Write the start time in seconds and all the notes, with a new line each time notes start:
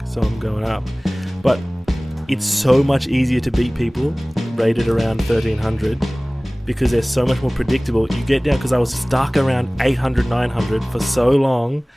Already playing: B1
0.22 B1, kick, snare
0.64 B1, snare
0.85 snare
1.05 F#2, snare
1.26 snare
1.46 F2, snare
1.88 D#2, kick, snare
2.28 G#2
2.51 snare
2.70 D#2, snare
3.12 D#2
3.54 D#2, kick, snare
3.95 D#2, snare
4.16 snare
4.36 A#2, snare
4.58 snare
4.78 C2, snare
4.98 snare
5.19 C#2, kick, snare, crash
5.61 snare
5.82 snare
6.00 C#2, snare
6.43 G#1, snare
6.85 C#2, kick, snare
7.26 B1, snare
7.48 snare
7.68 C#2, snare
8.10 A#1, snare
8.51 B1, kick, snare
8.92 B1, snare
9.15 snare
9.34 F#2, snare
9.75 B1, snare
10.17 B1, kick, snare
10.58 B1, snare
10.80 snare
10.99 B1, snare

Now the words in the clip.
so I'm going up. But it's so much easier to beat people rated around 1,300 because they're so much more predictable. You get down because I was stuck around 800, 900 for so long.